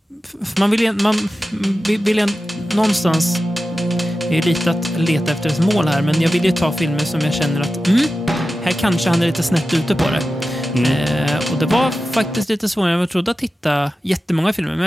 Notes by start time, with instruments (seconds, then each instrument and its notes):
0.56 synth drone A#2 F3, closed hi-hat
0.78 closed hi-hat
0.99 closed hi-hat
1.12 closed hi-hat
1.18 closed hi-hat
1.42 closed hi-hat
1.64 closed hi-hat
1.85 closed hi-hat
2.06 closed hi-hat
2.19 closed hi-hat
2.28 closed hi-hat
2.49 closed hi-hat
2.71 closed hi-hat
2.84 closed hi-hat
2.89 closed hi-hat
3.14 closed hi-hat
3.35 closed hi-hat
3.56 closed hi-hat
3.78 closed hi-hat
3.91 closed hi-hat
3.99 closed hi-hat
4.21 closed hi-hat
4.42 closed hi-hat
4.55 closed hi-hat
4.61 closed hi-hat
4.85 closed hi-hat
5.06 closed hi-hat
5.28 closed hi-hat
5.49 closed hi-hat
5.62 closed hi-hat
5.71 closed hi-hat
5.92 closed hi-hat
6.13 closed hi-hat
6.26 closed hi-hat
6.32 closed hi-hat
6.56 closed hi-hat
6.78 closed hi-hat
6.99 closed hi-hat
7.21 closed hi-hat
7.33 closed hi-hat
7.42 synth drone C3, closed hi-hat
7.63 closed hi-hat
7.85 closed hi-hat
7.98 closed hi-hat
8.03 closed hi-hat
8.28 snare, closed hi-hat
8.49 closed hi-hat
8.71 closed hi-hat
8.92 closed hi-hat
9.05 closed hi-hat
9.13 closed hi-hat
9.35 closed hi-hat
9.56 closed hi-hat
9.69 closed hi-hat
9.75 closed hi-hat
9.99 snare, closed hi-hat
10.21 closed hi-hat
10.42 closed hi-hat
10.64 closed hi-hat
10.76 closed hi-hat
10.85 closed hi-hat
11.06 closed hi-hat
11.28 closed hi-hat
11.41 closed hi-hat
11.46 closed hi-hat
11.71 snare, closed hi-hat
11.92 closed hi-hat
12.13 closed hi-hat
12.35 closed hi-hat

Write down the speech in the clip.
man vill, man vill, någonstans är lite att leta efter ett mål här, men jag vill ju ta filmer som jag känner att mm, här kanske han är lite snett ute på det. Mm. Eh, och det var faktiskt lite svårare än jag trodde att hitta jättemånga filmer, men